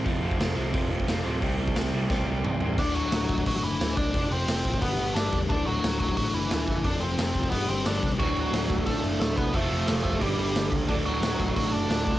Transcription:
0.05 picked electric bass F1, overdriven electric guitar F2 C3 F3, kick, open hi-hat
0.23 picked electric bass F1, overdriven electric guitar F2 C3 F3
0.31 kick
0.38 picked electric bass F1, overdriven electric guitar F2 C3 F3, snare, open hi-hat
0.56 picked electric bass C2, overdriven electric guitar F2 C3 F3
0.73 picked electric bass F1, overdriven electric guitar F2 C3 F3, kick, open hi-hat
0.90 picked electric bass F1, overdriven electric guitar F2 C3 F3
1.00 kick
1.07 picked electric bass F1, overdriven electric guitar F2 C3 F3, snare, open hi-hat
1.24 picked electric bass D1, overdriven electric guitar F2 C3 F3
1.41 picked electric bass C2, overdriven electric guitar C3 G3 C4, kick, open hi-hat
1.58 picked electric bass C2, overdriven electric guitar C3 G3 C4
1.68 kick
1.75 picked electric bass C2, overdriven electric guitar C3 G3 C4, snare, open hi-hat
1.93 picked electric bass C2, overdriven electric guitar C3 G3 C4
2.10 picked electric bass C2, overdriven electric guitar C3 G3 C4, kick, snare
2.27 picked electric bass C2, overdriven electric guitar C3 G3 C4
2.44 picked electric bass C2, overdriven electric guitar C3 G3 C4, mid tom
2.60 picked electric bass A1, overdriven electric guitar C3 G3 C4, floor tom
2.78 picked electric bass D1, overdriven electric guitar D2 A2 D3, lead electric guitar D4 D5, kick, crash
2.95 picked electric bass D1, lead electric guitar F#3 F#4, crash
3.12 picked electric bass D1, snare, crash
3.29 picked electric bass D1, kick, crash
3.38 kick
3.46 picked electric bass A1, lead electric guitar F#3 F#4, kick, crash
3.63 picked electric bass F#1, lead electric guitar E3 E4, crash
3.80 picked electric bass D1, snare, crash
3.97 picked electric bass C2, lead electric guitar D4 D5, kick, crash
4.13 picked electric bass F1, overdriven electric guitar F2 C3 F3, kick, crash
4.31 picked electric bass F1, lead electric guitar C4 C5, crash
4.48 picked electric bass F1, snare, crash
4.65 picked electric bass A1, kick, crash
4.74 kick
4.82 picked electric bass G1, overdriven electric guitar G2 D3 G3, lead electric guitar B3 B4, kick, crash
4.98 picked electric bass G1, crash
5.14 picked electric bass G1, lead electric guitar D4 D5, snare, crash
5.33 picked electric bass E1, kick, crash
5.48 picked electric bass D1, overdriven electric guitar D2 A2 D3, lead electric guitar D4 D5, kick, crash
5.66 picked electric bass D1, lead electric guitar F#3 F#4, crash
5.84 picked electric bass D1, snare, crash
5.99 picked electric bass D1, lead electric guitar F#3 F#4, kick, crash
6.09 kick
6.17 picked electric bass A1, lead electric guitar F#3 F#4, kick, crash
6.34 picked electric bass F#1, lead electric guitar E3 E4, crash
6.50 picked electric bass D1, snare, crash
6.67 picked electric bass F#1, kick, crash
6.84 picked electric bass F1, overdriven electric guitar F2 C3 F3, lead electric guitar D4 D5, kick, crash
7.00 picked electric bass F1, lead electric guitar C4 C5, crash
7.18 picked electric bass F1, snare, crash
7.35 picked electric bass F1, kick, crash
7.44 kick
7.50 picked electric bass G1, overdriven electric guitar G2 D3, lead electric guitar B3 B4, kick, crash
7.55 overdriven electric guitar G3
7.69 picked electric bass G1, lead electric guitar C4 C5, crash
7.85 picked electric bass G1, lead electric guitar D4 D5, snare, crash
8.03 picked electric bass C2, kick, crash
8.19 picked electric bass D1, overdriven electric guitar D2 A2 D3, lead electric guitar F#3 F#4, kick, crash
8.35 picked electric bass D1, crash
8.53 picked electric bass D1, snare, crash
8.70 picked electric bass D1, kick, crash
8.78 kick
8.86 picked electric bass A1, lead electric guitar A3 A4, kick, crash
9.04 picked electric bass F#1, crash
9.20 picked electric bass D1, lead electric guitar A3 A4, snare, crash
9.37 picked electric bass C2, lead electric guitar B3 B4, kick, crash
9.53 picked electric bass F1, overdriven electric guitar F2 C3 F3, lead electric guitar A3 A4, kick, crash
9.71 picked electric bass F1, crash
9.87 picked electric bass F1, lead electric guitar A3 A4, snare, crash
10.04 picked electric bass F1, lead electric guitar A3 A4, kick, crash
10.13 kick
10.20 picked electric bass G1, overdriven electric guitar G2 D3 G3, lead electric guitar G3 G4, kick, crash
10.38 picked electric bass G1, crash
10.54 picked electric bass G1, snare, crash
10.72 picked electric bass C#2, kick, crash
10.88 picked electric bass D1, overdriven electric guitar D2 A2 D3, lead electric guitar D4 D5, kick, crash
11.06 picked electric bass D1, lead electric guitar F#3 F#4, crash
11.22 picked electric bass D1, snare, crash
11.40 picked electric bass D1, kick, crash
11.48 kick
11.56 picked electric bass A1, lead electric guitar F#3 F#4, kick, crash
11.72 picked electric bass F#1, lead electric guitar D4 D5, crash
11.90 picked electric bass D1, snare, crash
12.07 picked electric bass C2, kick, crash

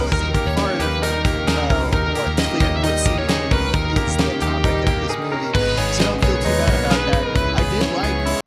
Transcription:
Already playing: overdriven electric guitar D#3 A#3 D#4 G4 A#4, clean electric guitar C#4, upright piano D#4 G4 A#4
0.11 picked electric bass D#2, overdriven electric guitar D#3 A#3 D#4 G4 A#4, upright piano D#4 G4 A#4, lead electric guitar A#4, kick, closed hi-hat
0.33 clean electric guitar A#3 G4, upright piano D#4 G4 A#4, kick, closed hi-hat
0.46 picked electric bass D#2, lead electric guitar C#5
0.56 upright piano D#4 G4 A#4, snare, closed hi-hat
0.79 picked electric bass D#2, overdriven electric guitar A#3 D#4 G4 A#4, upright piano D#4 G4 A#4, lead electric guitar B4, closed hi-hat
1.01 clean electric guitar G3 D#4, upright piano D#4 G4 A#4, lead electric guitar A#4, closed hi-hat
1.24 overdriven electric guitar A#3 D#4 G4 A#4, upright piano D#4 G4 A#4, kick, closed hi-hat
1.35 overdriven electric guitar D#4 G4 A#4
1.46 picked electric bass D#2, overdriven electric guitar A#3 D#4 G4 A#4, upright piano D#4 G4 A#4, clean electric guitar G#4, lead electric guitar A#4, snare, closed hi-hat
1.69 picked electric bass C#2, overdriven electric guitar A#3 D#4 G4 A#4, clean electric guitar C#4, upright piano D#4 G4 A#4, kick, open hi-hat
1.92 picked electric bass D#2, overdriven electric guitar D#3 A#3 D#4 G4 A#4, upright piano D#4 G4 A#4, lead electric guitar A#4, kick, closed hi-hat
2.14 clean electric guitar A#3 G4, upright piano D#4 G4 A#4, closed hi-hat
2.27 picked electric bass D#2
2.37 upright piano D#4 G4 A#4, lead electric guitar D#5, snare, closed hi-hat
2.60 picked electric bass D#2, overdriven electric guitar A#3 D#4 G4 A#4, upright piano D#4 G4 C#5, lead electric guitar D#5, kick, closed hi-hat
2.77 lead electric guitar E5
2.82 clean electric guitar G3 D#4, upright piano D#4 G4 A#4, lead electric guitar D#5, closed hi-hat
3.05 overdriven electric guitar A#3 D#4 G4 A#4, upright piano D#4 G4 A#4, kick, closed hi-hat
3.16 overdriven electric guitar D#4 G4 A#4, lead electric guitar C#5
3.27 overdriven electric guitar A#3 D#4 G4 A#4, upright piano D#4 G4 A#4, clean electric guitar G#4, snare, closed hi-hat
3.50 picked electric bass C#2, overdriven electric guitar A#3 D#4 G4 A#4, clean electric guitar C#4, upright piano D#4 G4 A#4, lead electric guitar B4, kick, open hi-hat
3.73 picked electric bass D#2, overdriven electric guitar D#3 A#3 D#4 G4 A#4, upright piano D#4 G4 A#4, lead electric guitar A#4, kick, closed hi-hat
3.96 clean electric guitar A#3 G4, upright piano D#4 G4 A#4, kick, closed hi-hat
4.08 picked electric bass D#2
4.19 upright piano D#4 G4 A#4, lead electric guitar G4, snare, closed hi-hat
4.41 picked electric bass D#2, overdriven electric guitar A#3 D#4 G4 A#4, upright piano D#4 G4 A#4, lead electric guitar G4, closed hi-hat
4.64 clean electric guitar G3 D#4, upright piano D#4 G4 A#4, kick, closed hi-hat
4.86 overdriven electric guitar A#3 D#4 G4 A#4, upright piano D#4 G4 A#4, kick, closed hi-hat
4.97 overdriven electric guitar D#4 G4 A#4
5.09 overdriven electric guitar A#3 D#4 G4 A#4, upright piano D#4 G4 A#4, clean electric guitar G#4
5.31 overdriven electric guitar A#3 D#4 G4 A#4, clean electric guitar C#4, upright piano D#4 G4 A#4
5.54 picked electric bass G#1, overdriven electric guitar G#2 D#3 G#3 B3 D#4 B4, upright piano B3 D#4 G#4 B4, lead electric guitar B4, kick, crash
5.65 overdriven electric guitar G#3 B3 D#4 B4
5.77 picked electric bass G#1, upright piano B3 D#4 G#4 B4, clean electric guitar B3 G#4, lead electric guitar C#5, hi-hat pedal, open hi-hat
5.99 upright piano B3 D#4 G#4 B4, lead electric guitar D#5, snare, hi-hat pedal, open hi-hat
6.21 picked electric bass B1, overdriven electric guitar G#3 B3 D#4 B4, upright piano B3 D#4 G#4 A#4, clean electric guitar G#4, lead electric guitar C#5, kick, hi-hat pedal, open hi-hat
6.45 picked electric bass D#2, clean electric guitar G#3 D#4, upright piano B3 D#4 G#4 B4, hi-hat pedal, open hi-hat
6.67 picked electric bass B1, overdriven electric guitar G#3 B3 D#4 B4, clean electric guitar A#3 F#4, upright piano B3 D#4 G#4 B4, kick, hi-hat pedal, open hi-hat
6.89 overdriven electric guitar G#3 B3 D#4 B4, upright piano B3 D#4 G#4 B4, clean electric guitar G#4, lead electric guitar B4, snare, hi-hat pedal, open hi-hat
7.12 overdriven electric guitar G#3 B3 D#4 B4, upright piano B3 D#4 G#4 B4, kick, hi-hat pedal, open hi-hat
7.35 picked electric bass C#2, overdriven electric guitar C#3 G#3 B3 E4 B4, upright piano C#4 E4 G#4 B4, lead electric guitar B4, kick, hi-hat pedal, open hi-hat
7.46 overdriven electric guitar B3 E4 B4
7.57 picked electric bass C#2, clean electric guitar B3 G#4, upright piano C#4 E4 G#4 C#5, kick, hi-hat pedal, open hi-hat
7.79 upright piano C#4 E4 G#4 C#5, lead electric guitar C#5, snare, hi-hat pedal, open hi-hat
8.03 picked electric bass C#2, overdriven electric guitar G#3 B3 E4 B4, upright piano C#4 E4 G#4 B4, clean electric guitar G#4, hi-hat pedal, open hi-hat
8.26 clean electric guitar G#3 E4, upright piano C#4 E4 G#4 C#5, hi-hat pedal, open hi-hat

